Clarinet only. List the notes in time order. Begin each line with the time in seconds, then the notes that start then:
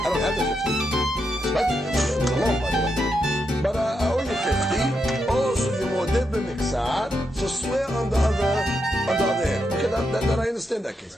4.15 C5
4.27 D5
4.41 D5
4.78 E5
4.91 C5
5.18 A#4
5.29 G4
5.44 G4
5.56 G4
5.69 B4
8.29 D5
8.40 E5
8.55 G5
8.82 G5
9.09 E5
9.46 C5
9.60 A4
9.72 A#4
9.85 C5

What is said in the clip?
I don't have the fifty. I spent it. It was, it was a loan, by the way. But I, I owe you fifty. Oh, so you modeh b'miksat, so swear on the other, on the other half. Okay, that, that, that I understand that case.